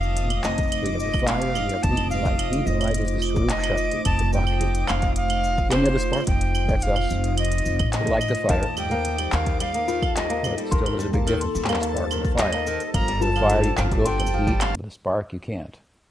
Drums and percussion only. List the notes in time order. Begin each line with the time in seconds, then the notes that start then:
0.03 cabasa
0.17 closed hi-hat, cabasa
0.30 closed hi-hat, cabasa, claves
0.44 clap, cabasa
0.58 kick, closed hi-hat, cabasa
0.63 cabasa
0.68 cabasa
0.72 closed hi-hat, cabasa, claves
0.81 cabasa
0.86 closed hi-hat, cabasa
1.00 cabasa
1.14 kick, cabasa, claves
1.28 clap, closed hi-hat, cabasa
1.42 closed hi-hat
1.55 cabasa, claves
1.69 closed hi-hat, cabasa
1.83 kick, closed hi-hat, cabasa
1.97 closed hi-hat, claves
2.11 cabasa
2.25 kick, cabasa
2.39 closed hi-hat, cabasa, claves
2.53 closed hi-hat, cabasa
2.67 cabasa
2.81 closed hi-hat, cabasa, claves
2.84 closed hi-hat
2.88 closed hi-hat
2.91 closed hi-hat
2.94 closed hi-hat, cabasa
3.02 closed hi-hat
3.05 closed hi-hat
3.08 closed hi-hat, cabasa
3.22 cabasa, claves
3.36 kick, cabasa
3.50 clap, closed hi-hat
3.64 closed hi-hat, claves
3.78 cabasa
3.91 closed hi-hat, cabasa
4.05 kick, closed hi-hat, cabasa, claves
4.19 closed hi-hat
4.33 cabasa
4.47 cabasa, claves
4.61 closed hi-hat, cabasa
4.75 closed hi-hat, cabasa
4.88 clap, cabasa, claves
5.02 kick, closed hi-hat, cabasa
5.16 closed hi-hat, cabasa
5.30 closed hi-hat, cabasa, claves
5.44 cabasa
5.58 kick, cabasa
5.71 clap, closed hi-hat, cabasa, claves
5.86 closed hi-hat
6.00 cabasa
6.13 closed hi-hat, cabasa, claves
6.17 cabasa
6.20 cabasa
6.24 closed hi-hat, cabasa
6.27 kick, cabasa
6.41 closed hi-hat
6.55 cabasa, claves
6.69 kick, cabasa
6.82 closed hi-hat, cabasa
6.96 cabasa, claves
7.10 cabasa
7.24 closed hi-hat, cabasa
7.38 closed hi-hat, cabasa, claves
7.45 closed hi-hat
7.52 closed hi-hat, cabasa
7.58 closed hi-hat
7.66 cabasa
7.79 kick, closed hi-hat, cabasa, claves
7.93 clap, closed hi-hat, cabasa
8.07 kick, closed hi-hat, cabasa
8.21 cabasa, claves
8.28 cabasa
8.35 closed hi-hat
8.49 kick, closed hi-hat, cabasa
8.63 closed hi-hat
8.77 cabasa, claves
8.91 cabasa
9.05 closed hi-hat, cabasa
9.18 closed hi-hat, cabasa, claves
9.32 clap, cabasa
9.46 kick, closed hi-hat, cabasa
9.60 closed hi-hat, cabasa, claves
9.74 closed hi-hat, cabasa
9.88 cabasa
10.02 kick, cabasa, claves
10.17 clap, closed hi-hat, cabasa
10.30 closed hi-hat
10.44 cabasa, claves
10.58 closed hi-hat, cabasa
10.72 kick, closed hi-hat, cabasa
10.86 closed hi-hat, claves
11.00 cabasa
11.14 kick, cabasa
11.27 closed hi-hat, cabasa, claves
11.41 closed hi-hat, cabasa
11.55 cabasa
11.64 clap
11.69 closed hi-hat, cabasa, claves
11.74 clap
11.83 closed hi-hat, cabasa
11.97 closed hi-hat, cabasa
12.11 cabasa, claves
12.25 kick, cabasa
12.39 clap, closed hi-hat, cabasa
12.53 closed hi-hat, claves
12.67 cabasa
12.80 closed hi-hat, cabasa
12.94 kick, closed hi-hat, cabasa, claves
13.08 closed hi-hat
13.22 cabasa
13.36 cabasa, claves
13.50 closed hi-hat, cabasa
13.64 closed hi-hat, cabasa
13.77 clap, cabasa, claves
13.91 kick, closed hi-hat, cabasa
14.06 closed hi-hat, cabasa
14.20 closed hi-hat, cabasa, claves
14.27 cabasa
14.47 kick, cabasa
14.61 clap, closed hi-hat, cabasa, claves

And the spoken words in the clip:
Hmm? So you have the fire, you have heat and light. Heat and light is the Swarup Shakti, the Bhakti. Then you have the spark, that's us. We're like the fire, but, but still there's a big difference between a spark and a fire. With a fire you can cook and heat, and with a spark you can't.